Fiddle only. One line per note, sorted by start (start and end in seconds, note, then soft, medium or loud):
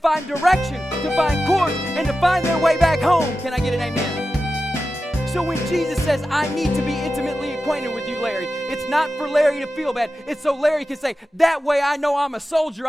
0.52 0.71 C5 medium
0.71 0.93 D5 medium
0.92 1.08 E5 medium
1.09 1.27 G5 loud
1.29 1.60 G5 medium
1.58 1.66 E5 medium
1.67 1.97 E5 medium
1.96 2.06 C5 medium
2.05 2.23 D5 medium
2.24 3.34 C5 medium
3.59 3.80 B4 medium
3.78 3.98 D5 medium
3.97 4.18 E5 medium
4.17 4.35 G5 medium
4.37 4.78 G5 medium
4.76 5.03 E5 medium
5.02 5.15 D5 medium
5.16 6.40 C5 medium
6.66 10.92 C5 medium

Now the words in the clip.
find direction, to find course, and to find their way back home. Can I get an amen? So when Jesus says, I need to be intimately acquainted with you, Larry, it's not for Larry to feel bad. It's so Larry can say, That way I know I'm a soldier